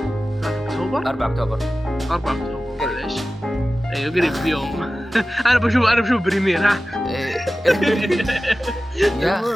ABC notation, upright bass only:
X:1
M:3/4
L:1/8
Q:"Swing" 1/4=154
K:Fm
V:1 name="Upright bass" clef=bass
A,,,6 | B,,,6 | F,,,4 A,,,2 | B,,,6 |
D,,4 _G,,2 | F,,4- F,, E,, | F,,6 | C,,4- C,, C,, |]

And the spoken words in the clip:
3 أكتوبر؟ 4 أكتوبر. 4 أكتوبر. معليش. أيوه قريب. بيوم أنا بشوف أنا بشوف بريمير ها. إيه. يا.